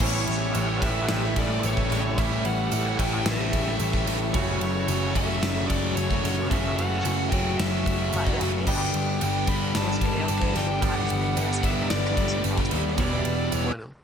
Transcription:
0.00 A1 A2 E3 G3 A3 C#4 E4 G4 C#5 E5 A5 C#6, kick, crash
0.27 A1 G3 C#4 G4, ride
0.55 A1 A2 E3 G3 A3 C#4 G4, ride, tambourine
0.82 A1 A2 E3 G3 A3 C#4 G4 E5, kick, ride
1.09 A1 A2 E3 A3, snare, ride
1.36 A1 G3 C#4 G4 D5, kick, ride
1.63 A1 A2 E3 G3 A3 C#4 G4 C#5, ride, tambourine
1.77 kick
1.90 A1 A2 E3 A3, snare, ride
2.18 A1 A2 E3 G3 A3 C#4 E4 G4 E5, kick, ride
2.45 A1 G3 C#4 G4 F#5, ride
2.72 A1 A2 E3 G3 A3 C#4 G4, ride, tambourine
2.99 A1 A2 E3 G3 A3 C#4 G4 G5, kick, ride
3.26 A1 A2 E3 A3 E5, snare, ride
3.53 A1 G3 C#4 G4, kick, ride
3.79 A1 A2 E3 G3 A3 C#4 G4, ride, tambourine
3.93 kick
4.07 A1 A2 E3 A3, snare, ride
4.34 F#1 F#2 C#3 E3 F#3 A3 C#4 F#4 C#5 C#6, kick, ride
4.60 F#1 F#3 A3 C#4 F#4, ride
4.87 F#1 F#2 C#3 F#3 A3 C#4 F#4, ride, tambourine
5.15 F#1 F#2 C#3 F#3 A3 C#4 F#4 E5, kick, ride
5.41 F#1 F#2 C#3 F#3, snare, ride
5.68 F#1 A3 C#4 F#4 D5, kick, ride
5.72 F#3
5.96 F#1 F#2 C#3 F#3 A3 C#4 F#4 C#5, ride, tambourine
6.11 kick
6.23 F#1 F#2 C#3 F#3, snare, ride
6.50 F#1 F#2 C#3 E3 F#3 A3 C#4 F#4 E5, kick, ride
6.77 F#1 F#3 A3 C#4 F#4 F#5, ride
7.05 F#1 F#2 C#3 F#3 A3 C#4 F#4, ride, tambourine
7.30 F#1 F#2 C#3 C#4 F#4 G5, kick, ride
7.34 F#3 A3
7.58 F#1 F#2 C#3 F#3 E5, snare, ride
7.86 F#1 F#3 A3 C#4 F#4, kick, ride
8.12 F#1 F#2 C#3 F#3 A3 C#4 F#4, ride, tambourine
8.27 kick
8.40 F#1 F#2 C#3 F#3, snare, ride
8.67 G1 G2 D3 G3 B3 D4 G4 D5 G5 B5 D6, kick, crash
8.94 G1 G3 B3 D4 G4, ride
9.21 G1 G2 D3 G3 B3 D4 G4, ride, tambourine
9.47 G1 G2 D3 G3 B3 D4 G4 B5, kick, ride
9.75 G1 G2 D3 G3 A5, snare, ride
10.01 G1 G3 B3 D4 G4, kick, ride
10.27 G1 G2 D3 G3 B3 D4 G4, ride, tambourine
10.42 kick
10.55 G1 G2 D3 G3 G5, snare, ride
10.81 G1 G2 D3 G3 B3 D4 G4 G5, kick, ride
10.94 F#5
11.09 G1 G3 B3 D4 G4, ride
11.35 G1 G2 D3 G3 B3 D4 G4, ride, tambourine
11.62 G1 G2 D3 G3 B3 D4 G4 E5, kick, ride
11.90 G1 G2 D3 G3 D5, snare, ride
12.16 G1 G3 B3 D4 G4, kick, ride
12.43 G1 G2 D3 G3 B3 D4 G4, ride, tambourine
12.58 kick
12.71 D#2 G2 D3 G3, ride
12.98 E1 E2 B2 E3 G3 B3 D4 E4 G4 D5 E5, kick, ride
13.24 E1 E3 G3 B3 G4, ride
13.52 E1 E2 B2 E3 G3 B3 G4, ride, tambourine
13.57 C#5

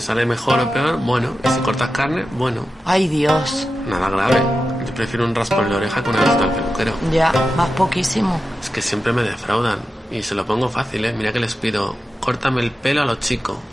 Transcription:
0.50 A#3
1.44 C3 C4
3.29 C4
3.53 C#4
4.29 C3 A#3
4.53 B3
4.66 C4
5.51 G3
6.05 A#4
6.13 G4
6.17 C4 C#4 F4
6.26 A#3
7.34 C3 C4
8.39 C#4
8.60 C4
8.95 C#4
9.16 C4

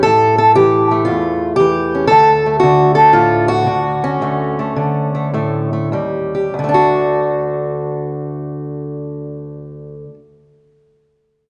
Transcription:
0.03 A2 A4
0.38 A4
0.55 E3 G4
0.91 A3
1.05 E2 F4
1.56 E3 G4
1.95 C#4
2.07 D2 A4
2.46 A3
2.60 D3 F#4
2.95 A4
3.13 A2 F4
3.48 F#4
3.67 D3
4.04 C#4
4.21 D2 A3
4.59 A3
4.76 D3
5.15 A3
5.34 A2 A3
5.73 A3
5.92 D#2 G3
6.35 G4
6.54 D2
6.59 D3
6.64 A3
6.69 D4
6.74 F#4

